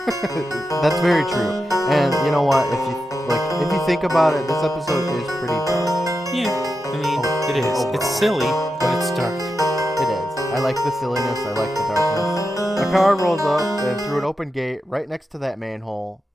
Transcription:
Already playing: F#4
0.10 F4 C#5
0.30 C#3
0.51 F#4
0.70 D#3
0.91 F3 G#4 C5
1.11 F#3
1.31 G#3 F4
1.71 F#3 F#4 A#4
1.92 F3
2.12 D#3 G#4 C5
2.52 C#3 A#4 C#5
2.72 C3
3.11 C#3
3.30 D#3 G#4 C5
3.50 F3
3.70 D#3
4.10 C3 F#4
4.29 C#3
4.49 D#3
4.88 F3 F4 C#5
5.08 C#3
5.28 F#4
5.48 D#3
5.67 F3 G#4 D#5
5.87 A#4
6.06 C5 F5
6.26 C#5
6.45 C3 G#4 D#5
6.65 G#4
6.84 C#3
7.04 A#4
7.24 D#3 G4 C5
7.42 C#5
7.63 C3 D#5
8.01 C#3 F4 C#5
8.21 C5
8.40 D#3 C#4 A#4
8.80 F3 D#4 G#4
9.01 G4
9.20 F4
9.40 G#4
9.59 D#3 G4 A#4
9.78 C5
9.97 A#4
10.37 C#3 G4
10.57 G#4
10.76 A#4
11.16 C3 G#4 C5
11.36 G#4
11.56 C#3 F4
11.76 A#4
11.96 D#3 D#4 C5
12.17 F3
12.37 G3
12.57 G#3
12.77 F3 C4
12.97 C#4
13.19 G3
13.38 D#4
13.58 G#3 F4
13.78 G4
13.99 G#4

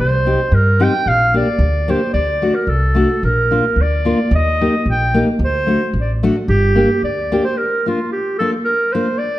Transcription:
0.00 C2 C5
0.26 C4 D#4 G4
0.52 G2 A#4
0.80 C4 D#4 G4 G5
1.06 A#1 F5
1.34 A#3 D4 G4 D5
1.59 D2
1.88 A#3 D4 G4 C5
2.14 D2 D5
2.42 A3 D4 F#4
2.55 A#4
2.67 C2 A4
2.95 A3 D4 F#4
3.23 A#1 A#4
3.51 A#3 D4 F4
3.76 D2
3.81 D5
4.05 A#3 D4 F4
4.31 D#2
4.35 D#5
4.61 A#3 D#4 G4
4.86 A#1
4.90 G5
5.14 A#3 D#4 G4
5.39 D2
5.45 C5
5.67 A3 D4 F#4
5.93 A1
6.01 D5
6.23 A3 D4 F#4
6.48 G1 G4
6.75 A#3 D4 G4
7.02 D2 D5
7.32 A#3 D4 G4
7.45 C5
7.57 A#4
7.86 A#3 D4 F4
8.12 G4
8.39 A#3 D4 F4 A4
8.65 A#4
8.92 A#3 D4 F4 C5
9.18 D5

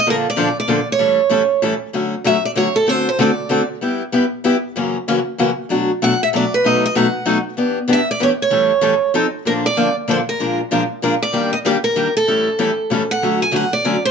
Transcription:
0.06 A#2 D3 F3 A#3 D4 A4 A#4
0.30 D5
0.36 A#2 D3 F3 A#3 D4 A4
0.60 D5
0.68 A#2 D3 F3 A#3 D4 A4
0.92 C#5
0.98 A2 E3 G3 C#4 E4 A4
1.29 A2 E3 G3 C#4 E4 A4
1.62 A2 E3 G3 C#4 E4 A4
1.93 D3 F#3 A3 C#4 F#4
2.24 D3 F#3 A3 C#4 F#4 E5
2.45 D5
2.55 D3 F#3 A3 C#4 F#4 C#5
2.76 A4
2.87 D3 A3 C4 F#4 A4 C5
3.09 C5
3.19 D3 A3 C4 F#4 A4 D5
3.49 D3 A3 C4 F#4 A4
3.81 G3 B3 E4 G4
4.12 G3 B3 E4 G4
4.44 G3 B3 E4 G4
4.76 F#2 C#3 E3 A#3 C#4 F#4
5.08 F#2 C#3 E3 A#3 C#4 F#4
5.38 F#2 C#3 E3 A#3 C#4 F#4
5.69 B2 F#3 A3 D4 F#4
6.02 B2 F#3 A3 D4 F#4 F#5
6.23 E5
6.33 B2 F#3 A3 D4 F#4 D5
6.54 B4
6.64 B2 F#3 A3 D#4 F#4 D#5
6.86 D#5
6.95 B2 F#3 A3 D#4 F#4 F#5
7.26 B2 F#3 A3 D#4 F#4
7.57 E3 B3 D4 G4
7.88 E3 B3 D4 G4
7.93 E5
8.11 D5
8.20 E3 B3 D4 G4 C#5
8.42 C#5
8.50 A2 E3 G3 C#4 E4 A4
8.81 A2 E3 G3 C#4 E4 A4
9.14 F3 C4 D#4 A4
9.45 A#2 D3 F3 A#3 D4 A4 A#4
9.66 D5
9.77 A#2 D3 F3 A#3 D4 A4
10.08 A#2 D3 F3 A#3 D4 A4 C5
10.29 A#4
10.40 A#2 F3 G#3 D4 F4 A#4
10.71 A#2 F3 G#3 D4 F4 A#4
11.02 A#2 F3 G#3 D4 F4 A#4
11.22 D5
11.33 D#3 G3 A#3 D4 G4
11.53 D#5
11.65 D#3 G3 A#3 D4 G4 D5
11.84 A#4
11.96 D#3 G3 A#3 D4 G4
12.17 A4
12.27 A2 E3 G3 C#4 E4 A4
12.59 A2 E3 G3 C#4 E4 A4
12.90 A2 E3 G3 C#4 E4 A4
13.11 F#5
13.22 D3 F#3 A3 C#4 F#4
13.42 G#5
13.52 D3 F#3 A3 C#4 F#4
13.56 F#5
13.73 D5
13.85 D3 F#3 A3 C#4 F#4
14.05 C5

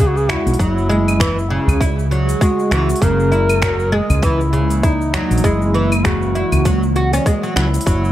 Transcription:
Already playing: C#2 C#3 G#3 F#4
0.00 C#3 G#4, shaker
0.07 F#4
0.17 G#4, shaker
0.29 E4 F#4, finger snap, open hi-hat, udu
0.47 B1, open hi-hat, shaker
0.54 open hi-hat
0.59 F#1 F#3 E4 G#4, kick, open hi-hat, shaker
0.78 shaker
0.89 G#3, open hi-hat
1.08 open hi-hat, claves, shaker
1.20 E3, finger snap, kick, open hi-hat, udu, shaker
1.39 shaker
1.50 C#3
1.67 C#2, open hi-hat, udu, claves, shaker
1.81 E4, kick, open hi-hat, shaker
1.99 shaker
2.11 F#3, open hi-hat
2.29 open hi-hat, shaker
2.41 G#3 F#4, kick, open hi-hat, shaker
2.59 shaker
2.71 C#2 E3, finger snap, open hi-hat
2.89 open hi-hat, shaker
2.96 open hi-hat
3.01 F#1 C#3 E3 G#3 A#3 A#4, kick, open hi-hat, shaker
3.20 shaker
3.32 E4, open hi-hat
3.49 open hi-hat, claves, shaker
3.62 F#3, finger snap, kick, open hi-hat, udu, shaker
3.80 shaker
3.92 G#3 G#4
4.10 C#2, open hi-hat, udu, claves, shaker
4.22 E3 E4, kick, open hi-hat, shaker
4.41 shaker
4.53 C#3, open hi-hat
4.70 open hi-hat, shaker
4.83 D#4 E4, kick, open hi-hat, shaker
5.01 shaker
5.14 F#3 D#4, finger snap, open hi-hat, udu
5.31 A#1, open hi-hat, shaker
5.38 open hi-hat
5.44 F#1 G#3 E4, kick, open hi-hat, shaker
5.62 shaker
5.74 E3, open hi-hat
5.92 open hi-hat, claves, shaker
6.05 C#3 F#4, finger snap, kick, open hi-hat, udu, shaker
6.22 shaker
6.35 E4, open hi-hat
6.52 C#2, open hi-hat, udu, claves, shaker
6.65 F#3, kick, open hi-hat, shaker
6.83 shaker
6.96 F#4, open hi-hat
7.13 C#4, open hi-hat, shaker
7.26 G#3, kick, open hi-hat, shaker
7.43 F#3, shaker
7.56 C#2 F#3 E4, finger snap, open hi-hat
7.74 open hi-hat, shaker
7.81 open hi-hat
7.86 F#1 C#3 E3 F#3 G#3 F#4 E6, kick, open hi-hat, shaker
8.05 shaker

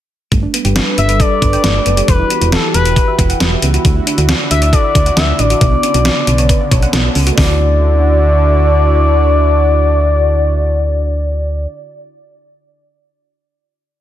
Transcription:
0.32 G1 G3 A3 D4 A4 B4, kick, closed hi-hat
0.43 D4
0.54 B3, closed hi-hat
0.65 G1 G4, closed hi-hat
0.76 D4, snare, closed hi-hat
0.98 G1 E5, closed hi-hat
1.09 B4, closed hi-hat
1.20 A4 D5, kick, closed hi-hat
1.31 D5
1.42 G1 B4, kick, closed hi-hat
1.53 G5, closed hi-hat
1.64 G1 A3, snare, closed hi-hat
1.86 F#1 B3, closed hi-hat
1.97 G4, closed hi-hat
2.08 E1 E3 G3 E4 F#4 G4 B4, kick, closed hi-hat
2.19 E4
2.30 B3, closed hi-hat
2.41 E1 F#4, closed hi-hat
2.52 E4 A4, snare, closed hi-hat
2.74 E1 B4, closed hi-hat
2.85 B4, closed hi-hat
2.96 G4, kick, closed hi-hat
3.08 E5
3.19 E1 B4, kick, closed hi-hat
3.30 F#5, closed hi-hat
3.40 E1 G3, snare, closed hi-hat
3.62 C#2 B3, closed hi-hat
3.74 F#4, closed hi-hat
3.85 D2 D3 A3 D4, kick, closed hi-hat
3.96 E4
4.07 D4, closed hi-hat
4.18 D2 F#4, closed hi-hat
4.29 E4, snare, closed hi-hat
4.51 D2 E5, closed hi-hat
4.62 D5, closed hi-hat
4.66 E5
4.73 A4 D5, kick, closed hi-hat
4.84 E5
4.95 D2 D5, kick, closed hi-hat
5.06 F#5, closed hi-hat
5.17 D2 A3 E5, snare, closed hi-hat
5.39 A1 D4 D5, closed hi-hat
5.50 F#4, closed hi-hat
5.61 B1 C#3 B3, kick, closed hi-hat
5.72 D4
5.83 C#4, closed hi-hat
5.94 B1 F#4, closed hi-hat
6.05 D4, snare, closed hi-hat
6.27 B1, closed hi-hat
6.38 C#5, closed hi-hat
6.49 B4, kick, closed hi-hat
6.61 D5
6.71 B1 C#5, kick, closed hi-hat
6.82 F#5, closed hi-hat
6.93 B1 B3, snare, closed hi-hat
7.15 C#2 C#4, open hi-hat
7.27 F#4, closed hi-hat
7.32 A3 D4
7.38 D2 D3 D4 E4 F#4 D5, kick, snare, open hi-hat
7.44 F#4

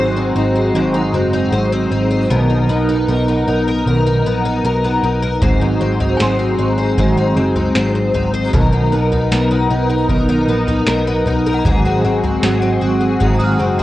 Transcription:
Already playing: G#1 G#2 F#3 G#3 C4 D#4 F#4 C5
0.00 D#4 C5
0.16 C4
0.35 G#1 F#3 C4 D#4 C5
0.56 C5
0.74 G#1 G#2 D#3 F#3 C4 D#4 C5
0.94 D#4
1.13 F#1 F#3 C4 D#4 C5
1.33 D#4
1.52 G#1 F#3 C4 D#4 C5
1.72 C4
1.91 G#1 F#3 C4 D#4 C5
2.11 C5
2.30 B1 B2 D#3 F#3 B3 D#4 A#4
2.50 D#4
2.69 B1 F#3 B3 D#4 A#4
2.89 D#4
3.08 B1 F#3 B3 D#4 A#4
3.28 B3
3.46 B1 F#3 B3 D#4 A#4
3.67 A#4
3.85 B1 B2 D#3 F#3 B3 D#4 A#4
4.06 D#4
4.24 A#1 F#3 B3 D#4 A#4
4.45 D#4
4.63 B1 F#3 B3 D#4 A#4
4.84 B3
5.02 B1 F#3 B3 D#4 A#4
5.22 A#4
5.41 G#1 G#2 D#3 F#3 G#3 C4 F#4 G#4 C5, kick, floor tom
5.61 D#4
5.80 G#1 F#3 C4 F#4 G#4
6.00 D#4, floor tom
6.17 G#1 F#3 C4 C5 G#5, snare
6.22 F#4 G#4 C6
6.39 C4
6.58 G#1 F#3 C4 D#4 F#4 G#4
6.78 C5
6.97 G#1 G#2 D#3 F#3 C4 F#4 G#4 C5, kick
7.17 D#4
7.36 F#1 F#3 C4 F#4 G#4
7.56 D#4, floor tom
7.75 G#1 F#3 C4 F#4 G#4 C5, snare
7.95 C4
8.14 G#1 F#3 C4 D#4 F#4 G#4, floor tom
8.34 C5
8.53 B1 B2 D#3 F#3 B3 D#4 A#4, kick, floor tom
8.72 D#4
8.92 B1 F#3 B3 D#4 A#4
9.11 D#4, floor tom
9.31 B1 F#3 B3 D#4 A#4, snare
9.50 B3
9.70 B1 F#3 B3 D#4 A#4
9.90 A#4
10.09 B1 B2 D#3 F#3 B3 D#4 A#4, kick
10.29 D#4
10.47 A#1 F#3 B3 D#4 A#4
10.67 D#4, floor tom
10.86 B1 F#3 B3 D#4 A#4, snare
11.07 B3
11.25 B1 F#3 B3 D#4 A#4, floor tom
11.46 A#4
11.54 F#5
11.59 A#5
11.64 G#1 G#2 D#3 F#3 G#3 C4 F#4 G#4, kick, floor tom
11.85 F#4
12.03 G#1 F#3 C4 F#4 G#4
12.23 F#4, floor tom
12.42 G#1 F#3 C4 F#4 G#4, snare
12.62 C4
12.81 G#1 F#3 C4 F#4 G#4
13.01 G#4
13.20 G#1 G#2 D#3 F#3 C4 F#4 G#4, kick
13.34 A#5
13.39 F#4 D#6
13.44 F6
13.59 F#1 F#3 C4 F#4 G#4
13.79 F#4, floor tom

